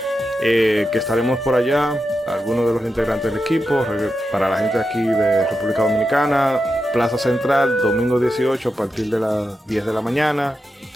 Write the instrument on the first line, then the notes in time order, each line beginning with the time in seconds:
recorder
0.03 C#5
0.77 D5
2.98 D5
3.32 A4
3.66 B4
3.84 D5
4.01 D5
4.05 C#5
4.37 D5
4.55 E5
4.71 F#5
5.06 E5
5.41 D5
5.76 E5
6.11 F#5
6.29 D5
6.47 E5
6.83 D5
7.17 C#5
7.52 B4
8.22 A4